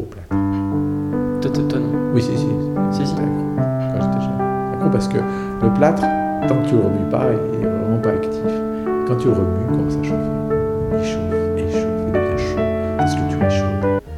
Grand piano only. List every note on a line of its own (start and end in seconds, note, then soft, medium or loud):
0.31 3.55 G2 soft
0.72 1.52 D3 soft
1.13 1.92 B3 soft
1.54 2.34 D3 soft
1.94 3.54 B3 soft
2.35 3.16 D3 soft
2.76 3.55 G3 soft
3.17 3.57 D3 soft
3.58 6.38 C3 soft
3.99 4.80 G3 soft
4.39 5.19 G4 soft
4.81 5.60 G3 soft
5.20 6.39 G4 soft
5.62 6.40 G3 soft
6.03 6.42 D#4 soft
6.03 6.40 G5 soft
6.42 9.65 D3 soft
6.42 6.80 E5 soft
6.82 7.61 A3 soft
7.22 8.02 A4 soft
7.63 8.43 A3 soft
8.03 9.64 A4 soft
8.44 9.27 A3 soft
8.86 10.47 F#4 soft
9.28 10.09 A3 soft
9.68 12.95 D3 soft
10.10 10.90 A3 soft
10.50 11.30 A4 soft
10.91 11.72 A3 soft
11.31 12.94 A4 soft
11.74 12.56 A3 soft
12.14 13.36 F#4 soft
12.14 12.54 D5 soft
12.57 13.38 A3 soft
12.57 12.96 E5 soft
12.99 13.39 D3 soft
12.99 13.38 F#5 soft
13.41 13.99 G4 soft
13.81 13.99 D4 soft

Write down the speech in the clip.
au plâtre. Toi, toi, non. Oui, si, si. Si, J'étais accro quand j'étais jeune. Accro parce que le plâtre, tant que tu le remues pas, il est vraiment pas actif. Quand tu le remues, il commence à chauffer. Il chauffe, et il chauffe, il devient chaud. Ta sculpture est chaude?